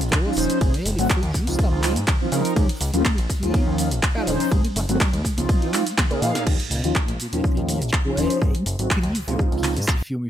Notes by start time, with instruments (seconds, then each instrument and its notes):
0.01 analog synth bass A#1, closed hi-hat, shaker
0.12 kick, clap, ride, shaker
0.25 analog polysynth F3 C#4 D#4 F4
0.36 analog synth bass D#1, analog polysynth F3 C#4 D#4 C5, open hi-hat, shaker
0.50 closed hi-hat, shaker
0.61 analog synth bass G#1, analog polysynth F#3 A3 C4 G#4, kick, ride, shaker
0.74 closed hi-hat
0.86 analog synth bass F#1, open hi-hat, shaker
0.98 analog synth bass G#1, analog polysynth F#3 A3 C4 F#4, closed hi-hat, shaker
1.10 kick, clap, ride, shaker
1.23 analog synth bass D#2, closed hi-hat
1.34 analog synth bass C#2, kick, open hi-hat, shaker
1.47 analog synth bass C#2, analog polysynth F3 C4 D#4 F4, closed hi-hat, shaker
1.59 kick, ride, shaker
1.72 analog synth bass C#2
1.83 analog polysynth F3 C4 D#4 F4, clap, open hi-hat, shaker
1.96 analog synth bass G#2, closed hi-hat, shaker
2.07 kick, clap, ride, shaker
2.20 analog polysynth F3 C4 D#4 F4
2.32 analog synth bass C#3, analog polysynth F3 C4 D#4 A#4, open hi-hat, shaker
2.45 closed hi-hat, shaker
2.56 analog synth bass D#2, analog polysynth F3 C#4 D#4 G4, kick, ride, shaker
2.69 closed hi-hat
2.81 analog synth bass C#2, open hi-hat, shaker
2.93 analog synth bass D#2, analog polysynth F3 C#4 D#4 F4, closed hi-hat, shaker
3.05 kick, clap, ride, shaker
3.18 analog synth bass A#1, closed hi-hat
3.30 kick, open hi-hat, shaker
3.42 analog synth bass D#2, analog polysynth F3 C#4 D#4 F4, closed hi-hat, shaker
3.54 analog synth bass D#2, kick, ride, shaker
3.67 analog synth bass D#2
3.78 analog polysynth F3 C#4 D#4 F4, open hi-hat, shaker
3.91 analog synth bass A#1, closed hi-hat, shaker
4.03 kick, clap, ride, shaker
4.15 analog polysynth F3 C#4 D#4 F4
4.27 analog synth bass D#1, analog polysynth F3 C#4 D#4 C5, open hi-hat, shaker
4.40 closed hi-hat, shaker
4.51 analog synth bass G#1, analog polysynth F#3 A3 C4 G#4, kick, ride, shaker
4.65 closed hi-hat
4.76 analog synth bass F#1, open hi-hat, shaker
4.89 analog synth bass G#1, analog polysynth F#3 A3 C4 F#4, closed hi-hat, shaker
5.00 kick, clap, ride, shaker
5.13 analog synth bass D#2, closed hi-hat
5.25 analog synth bass C#2, kick, open hi-hat, shaker
5.37 analog synth bass C#2, analog polysynth F3 C4 D#4 F4, closed hi-hat, shaker
5.49 kick, ride, shaker
5.62 closed hi-hat
5.73 analog polysynth F3 C4 D#4 F4, clap, open hi-hat, shaker
5.87 closed hi-hat, shaker
5.98 kick, snare, clap, ride, shaker
6.10 analog polysynth A#3 D#4 G#4 A#4, closed hi-hat
6.22 analog synth bass A#2, analog polysynth A#3 D#4 G#4 F5, open hi-hat, shaker
6.35 snare, closed hi-hat, shaker
6.46 analog synth bass D#2, analog polysynth F3 C#4 D#4 G4, kick, crash, shaker
6.60 closed hi-hat
6.71 analog synth bass C#2, open hi-hat, shaker
6.84 analog synth bass D#2, analog polysynth F3 C#4 D#4 F4, closed hi-hat, shaker
6.95 kick, clap, shaker
7.08 analog synth bass A#1, closed hi-hat
7.20 open hi-hat, shaker
7.32 analog synth bass D#2, analog polysynth F3 C#4 D#4 F4, closed hi-hat, shaker
7.44 analog synth bass D#2, kick, shaker
7.57 analog synth bass D#2, closed hi-hat
7.68 analog polysynth F3 C#4 D#4 F4, open hi-hat, shaker
7.81 analog synth bass A#1, closed hi-hat, shaker
7.93 kick, clap, shaker
8.05 analog polysynth F3 C#4 D#4 F4
8.17 analog synth bass D#1, analog polysynth F3 C#4 D#4 C5, open hi-hat, shaker
8.30 closed hi-hat, shaker
8.41 analog synth bass G#1, analog polysynth F#3 A3 C4 G#4, kick, shaker
8.55 closed hi-hat
8.66 analog synth bass F#1, open hi-hat, shaker
8.79 analog synth bass G#1, analog polysynth F#3 A3 C4 F#4, closed hi-hat, shaker
8.90 kick, clap, shaker
9.03 analog synth bass D#2, closed hi-hat
9.15 analog synth bass C#2, open hi-hat, shaker
9.27 analog synth bass C#2, analog polysynth F3 C4 D#4 F4, closed hi-hat, shaker
9.39 kick, shaker
9.52 analog synth bass C#2, closed hi-hat
9.63 analog polysynth F3 C4 D#4 F4, clap, open hi-hat, shaker
9.76 analog synth bass G#2, closed hi-hat, shaker
9.88 kick, clap, shaker